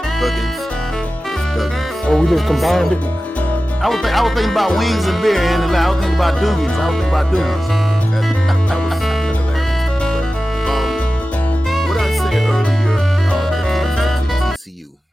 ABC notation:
X:1
M:4/4
L:1/8
Q:"Swing" 1/4=181
K:A
V:1 name="Steel-string acoustic guitar"
[A,,E,A,CE] [A,CE] [E,A,CE] [A,CE] [A,,E,A,CE] [A,CE] [E,A,CE] [A,CE] | [D,A,DF] [A,DF] [D,A,DF] [A,DF] [D,A,DF] [A,DF] [D,A,DF] [A,DF] | [E,,B,,E,G,DE] [E,G,DE] [E,G,DE] [E,G,DE] [E,,B,,E,G,DE] [E,G,DE] [E,G,DE] [E,G,DE] | [A,,E,A,CE] [A,CE] [E,A,CE] [A,CE] [A,,E,A,CE] [A,CE] [E,A,CE] [A,CE] |
[A,,E,A,CE] [A,CE] [E,A,CE] [A,CE] [A,,E,A,CE] [A,CE] [E,A,CE] [A,CE] | [A,,E,A,CE] [A,CE] [E,A,CE] [A,CE] [A,,E,A,CE] [A,CE] [E,A,CE] [A,CE] | [A,,E,A,CE] [A,CE] [E,A,CE] [A,CE] [A,,E,A,CE] [A,CE] [E,A,CE] [A,CE] | [A,,E,A,CE] [A,CE] [E,A,CE] [A,CE] [A,,E,A,CE] [A,CE] [E,A,CE] [A,CE] |
[A,,E,A,CE] [A,CE] [E,A,CE] [A,CE] [A,,E,A,CE] [A,CE] [E,A,CE] [A,CE] | [D,A,DF] [A,DF] [D,A,DF] [A,DF] [D,A,DF] [A,DF] [D,A,DF] [A,DF] | [E,,B,,E,G,DE] [E,G,DE] [E,G,DE] [E,G,DE] [E,,B,,E,G,DE] [E,G,DE] [E,G,DE] [G,DE] |]
V:2 name="Tenor saxophone"
E3 C B, A, z =G | D D =C A,2 A, A,2 | z6 z =G | =C C C A,2 A, A,2 |
F2 E C E C B, A, | B, A, F, E, F, E, E,2 | z E =C A, E,2 A,2 | z E2 C C B, A,2- |
A,4 z2 c B | A F A F E ^D =D E | C B, F, B, B, z (3B F E |]
V:3 name="Sub bass" clef=bass
A,,,4 E,,,4 | D,,4 C,,2 D,,2 | E,,4 B,,,4 | A,,,4 E,,4 |
A,,,2 B,,,2 C,,2 D,,2 | E,,2 C,,2 E,,2 G,,2 | A,,2 F,,2 E,,2 D,,2 | C,,2 B,,,2 A,,,2 G,,,2 |
A,,, A,,, B,,, B,,, C,,2 E,,2 | D,,2 A,,2 G,,2 F,,2 | E,,2 D,,2 C,,2 B,,, B,,, |]